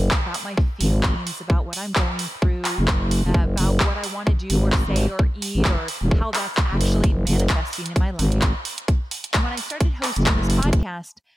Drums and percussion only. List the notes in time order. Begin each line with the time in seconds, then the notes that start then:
0.11 kick, clap
0.34 open hi-hat
0.57 kick
0.81 open hi-hat
1.03 kick, clap
1.27 open hi-hat
1.50 kick
1.73 open hi-hat
1.96 kick, clap
2.19 open hi-hat
2.42 kick
2.65 clap, open hi-hat
2.88 kick, clap
3.11 open hi-hat
3.34 kick
3.57 open hi-hat
3.80 kick, clap
4.04 open hi-hat
4.27 kick
4.50 open hi-hat
4.72 kick, clap
4.96 open hi-hat
5.19 kick
5.42 open hi-hat
5.65 kick, clap
5.88 open hi-hat
6.11 kick
6.34 clap, open hi-hat
6.57 kick, clap
6.81 open hi-hat
7.04 kick, closed hi-hat
7.27 open hi-hat
7.40 closed hi-hat
7.49 kick, clap, closed hi-hat
7.73 open hi-hat
7.86 closed hi-hat
7.96 kick, closed hi-hat
8.19 open hi-hat
8.32 closed hi-hat
8.42 kick, clap, closed hi-hat
8.65 open hi-hat
8.78 closed hi-hat
8.88 kick, closed hi-hat
9.11 open hi-hat
9.24 closed hi-hat
9.34 kick, clap, closed hi-hat
9.57 open hi-hat
9.70 closed hi-hat
9.80 kick, closed hi-hat
10.03 clap, open hi-hat
10.16 closed hi-hat
10.26 kick, clap, closed hi-hat
10.50 open hi-hat
10.63 closed hi-hat
10.73 kick, closed hi-hat